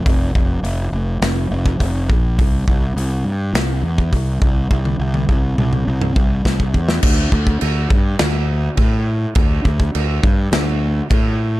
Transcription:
0.06 F1, kick, open hi-hat
0.35 F1, kick
0.63 F1, open hi-hat
0.92 F1
1.21 F1, snare, open hi-hat
1.51 F1
1.66 kick
1.80 F1, kick, open hi-hat
2.10 A#1, kick
2.39 C2, kick, open hi-hat
2.68 C2, kick
2.96 C2, open hi-hat
3.24 G2
3.53 C2, snare, open hi-hat
3.82 E2
3.98 kick
4.13 C2, kick, open hi-hat
4.42 C2, kick
4.71 C2, kick
4.85 high tom
4.99 C2
5.14 high tom
5.29 C2, kick
5.58 C2, mid tom
5.73 mid tom
5.87 C2
6.01 mid tom
6.16 C2, kick
6.45 C2, kick, snare
6.60 kick
6.74 E2, kick
6.89 snare
7.03 D2, kick, crash, china
7.32 D2, kick
7.47 kick
7.61 D2, china
7.90 G2, kick
8.19 D2, snare, china
8.77 A2, kick, china
9.35 D2, kick, china
9.65 D2, kick
9.80 kick
9.95 D2, china
10.23 G2, kick
10.52 D2, snare, china
11.10 A2, kick, china

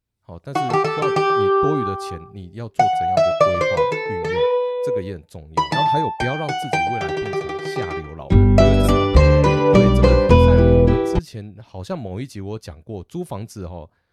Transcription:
0.55 F#4
0.70 G4 A4
0.85 A4
1.02 G4
1.16 G4
2.79 F#5
3.17 E5
3.41 D5
3.61 C5
3.77 B4
3.92 A4
4.25 B4
5.57 B5
5.72 A5
6.20 G5
6.49 F#5
6.73 G5
7.01 G4
7.09 G4
7.17 G4
7.25 G4
7.33 G4
7.41 G4
7.49 G4
7.59 G4
7.65 G4
7.76 G4
7.82 G4
7.91 G4
8.30 G1 G3
8.58 D4 G4 B4 E5
8.88 D4 G4 B4 D5
9.14 D2 D3 C5
9.44 D4 G4 B4
9.73 B1 G3 D5
10.02 D4 G4 B4 C5
10.29 E1 E3 B4
10.58 E4 G4 B4
10.87 E4 G4 B4
11.15 B1 B2

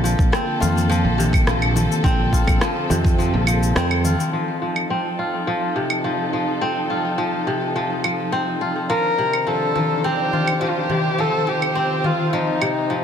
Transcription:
Already playing: A#1 D3 A#3 C4 F4 A4
0.04 F3, darbuka ka, cabasa
0.19 A#1, kick, cabasa
0.32 C4, cross-stick, cabasa
0.60 F2 F4, darbuka tek, darbuka dum, cabasa
0.78 cabasa
0.90 F3, cabasa
1.05 A#1
1.18 C3, darbuka ka, darbuka dum, cabasa
1.33 kick, cabasa, claves
1.47 A#1 F3, cross-stick, cabasa
1.62 claves
1.76 F3, darbuka dum, cabasa
1.92 cabasa
2.04 A#1 C4, kick, darbuka ka, cabasa
2.32 F4, kick, darbuka ka, cabasa
2.48 A#1, kick, cabasa, claves
2.61 F3, cross-stick, cabasa
2.89 F2 C3, darbuka tek, darbuka dum, cabasa
3.05 kick, cabasa
3.19 F3, cabasa
3.34 A#1, darbuka tek
3.47 F3, cabasa, claves
3.62 darbuka tek, cabasa
3.75 F2 C4, cross-stick, cabasa
3.91 claves
4.04 F4, darbuka dum, cabasa
4.19 darbuka tek, cabasa
4.32 F3 D#4 A4
4.62 F3
4.76 claves
4.90 C4
5.19 F4
5.47 F3
5.76 C3
5.90 claves
6.04 F3
6.33 F3
6.61 C4
6.90 F4
7.18 F3
7.47 C3
7.76 F3
8.04 F3, claves
8.32 C4
8.61 F4
8.89 D#3 F3 D4 A#4 C5
9.18 C3, darbuka ka
9.33 claves
9.47 F3 A4
9.75 F3, darbuka tek, darbuka dum
10.04 C4 G4
10.32 F4, darbuka ka, darbuka dum
10.47 darbuka tek, claves
10.61 F3 G4
10.69 F4
10.78 G4
10.89 C3, darbuka dum
11.18 F3 C4 A4, darbuka ka
11.47 F3 G4, darbuka ka
11.62 claves
11.75 C4
12.04 F4, darbuka tek, darbuka dum
12.33 F3 D#4
12.47 darbuka tek
12.61 C3, claves
12.90 F3

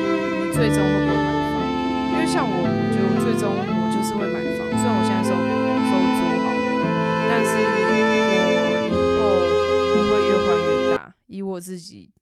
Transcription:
Already playing: G2 G3 E4 B4 C5 E5
0.01 G4 E5
0.27 E4
0.54 D2 F3 A3 D4 B4 E5
0.80 A4
1.06 G4 A4 E5
1.33 A4
1.59 F3 C4 E5
1.85 E4
2.11 F4 E5
2.37 E4
2.64 A2 B3 G4 E5
2.90 A4
3.16 F4 G4 E5
3.42 A4
3.68 F3 A3 A4 E5
3.94 E4
4.20 F4 B4 E5
4.45 E4
4.72 A2 C4 E4 A4 B4 E5
4.98 A4
5.23 G4 C5
5.50 A4
5.76 A3 A4
6.03 E4
6.30 A4 B4
6.57 E4
6.82 E3 A4 C5
7.09 A4
7.36 G4
7.62 A4
7.88 A3 D5
8.14 E4
8.40 A4
8.66 E4
8.89 F2 C4 G#4 C5 F5
9.17 C5
9.42 B4
9.68 C5
9.94 G#3
10.21 F4
10.48 G#4
10.74 F4

